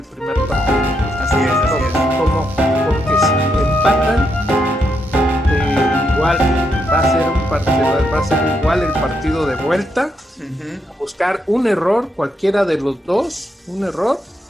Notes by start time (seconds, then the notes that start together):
0.21 A#4
0.35 F1 C5, bombo low, high conga, high timbale, long guiro
0.52 G#1 F5, bombo rim, high conga
0.67 C4 F4 G#4, bombo rim, high conga, high timbale, short guiro
0.83 high timbale, short guiro
0.93 G5
0.99 C2 F5, bombo low, high conga, low conga, high timbale, long guiro
1.31 G2 C4 F4 G#4, bombo rim, high conga, high timbale, short guiro
1.47 D#5, high timbale, short guiro
1.63 C2 E5, bombo low, high conga, high timbale, long guiro
1.79 E2 C5, high conga
1.94 C4 E4 G4 C5, bombo rim, high conga, high timbale, short guiro
2.10 high timbale, short guiro
2.26 G2, bombo low, high conga, low conga, high timbale, long guiro
2.58 G2 C4 E4 G4, bombo rim, high conga, low conga, high timbale, short guiro
2.74 G#4, high timbale, short guiro
2.90 D#2 A#4, bombo low, high conga, high timbale, long guiro
3.06 G2 D#5, high conga
3.22 A#3 D#4 G4, bombo rim, high conga, high timbale, short guiro
3.38 high timbale, short guiro
3.53 A#1 D#5, bombo low, high conga, low conga, high timbale, long guiro
3.70 high conga
3.85 C2 A#3 D#4 G4, bombo rim, high conga, high timbale, low timbale, short guiro
4.01 G5, high timbale, short guiro
4.17 F2 F5, bombo low, high conga, low conga, high timbale, long guiro
4.33 G#2 F5
4.49 C4 F4 G#4 C5, bombo rim, high conga, high timbale, short guiro
4.65 high timbale, short guiro
4.81 C2, bombo low, high conga, low conga, high timbale, long guiro
5.12 C2 C4 F4 G#4, bombo rim, high conga, low conga, high timbale, short guiro
5.29 high timbale, short guiro
5.45 F2 G#5, bombo low, high conga, high timbale, long guiro
5.60 G#2 G5, bombo rim
5.76 C4 F4 G#4, bombo rim, high conga, high timbale, short guiro
5.92 F5, high timbale, short guiro
6.08 C2, bombo low, high conga, low conga, high timbale, long guiro
6.25 high conga
6.39 C2 C4 F4 G4, bombo low, bombo rim, high conga, high timbale, low timbale, short guiro
6.55 F5, high timbale, short guiro
6.72 C2 G5, bombo low, high conga, low conga, high timbale, long guiro
6.87 E2 E5
7.03 C4 E4 G4, bombo rim, high conga, high timbale, short guiro
7.20 C5, high timbale, short guiro
7.35 G2, bombo low, high conga, low conga, high timbale, long guiro
7.51 high conga
7.66 G2 C4 E4 G4, bombo rim, high conga, low conga, high timbale, short guiro
7.83 A#4, high timbale, short guiro
7.99 D#2, bombo low, high conga, high timbale, long guiro
8.14 G2 C5, high conga
8.30 A#3 D#4 G4 F5, bombo rim, high conga, high timbale, short guiro
8.46 high timbale, short guiro
8.62 A#1 D#5, bombo low, high conga, low conga, high timbale, long guiro
8.94 A#1 A#3 D#4 G4 G5, bombo rim, high conga, high timbale, low timbale, short guiro
9.11 high timbale, short guiro
9.26 F2 F5, bombo low, high conga, high timbale, long guiro
9.43 G#2, bombo rim, high conga
9.58 C4 F4 G#4, bombo rim, high conga, high timbale, short guiro
9.74 high conga, high timbale, short guiro
9.86 high timbale
9.90 C2, bombo low, high conga, long guiro
9.97 high timbale
10.07 high timbale
10.17 low timbale
10.22 C2 C4 F4 G#4, bombo rim, short guiro
10.28 low timbale
10.39 low conga, low timbale, short guiro
10.49 low timbale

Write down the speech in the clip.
primer partido. Así es así es. Como porque si empatan te, igual va a ser un va, va, a ser igual el partido de vuelta. Buscar un error cualquiera de los dos un error